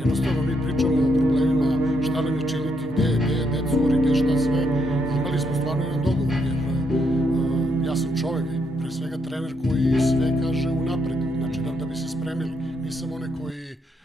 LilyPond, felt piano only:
\new Staff \with { instrumentName = "Felt piano" } { \time 4/4 \key bes \mixolydian \tempo 4 = 74 c,4 <c' ees' bes'>2. | bes,,4 <c' d' bes'>2. | c,4 <c' e' g'>2. | <c, c c' e' g' e''>1 | }